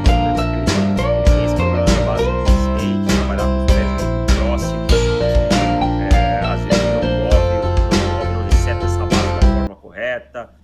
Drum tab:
CC |----------------|----------------|x---------------|----------------|
HH |x-x-x-x-x-x-x-x-|x-x-x-x-x-x-x-x-|----x---x---x---|x---x---x---x---|
SD |----o-------o---|----o-------o---|----o-------o---|----o-------o---|
BD |o-------o---o---|o-------o---o---|o--o----o-------|o--o----o-----o-|